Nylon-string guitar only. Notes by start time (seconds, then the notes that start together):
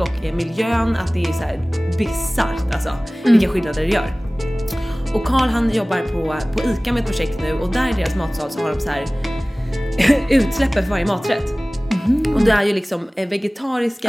0.06 D4
0.58 E4
0.91 E4
1.25 E4
1.73 A4
2.06 E4
2.39 E4
2.72 D4
3.25 G#4
3.58 E4
3.91 E4
4.39 A4
4.72 E4
5.06 E4
5.39 D4
5.91 G#4
6.24 E4
6.58 E4
7.06 A4
7.39 E4
7.72 E4
8.06 D4
8.58 G#4
8.91 E4
9.24 E4
9.72 A4
10.06 E4
10.39 E4
10.72 D4
11.24 G#4
11.58 E4
11.91 E4
12.24 G#4
12.39 G#4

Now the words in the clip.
och eh, miljön. Att det är så här bisarrt alltså vilka skillnader det gör. Och Karl han jobbar på, på ICA med ett projekt nu och där i deras matsal så har de så här utsläppen för varje maträtt. Och det är ju liksom eh, vegetariska...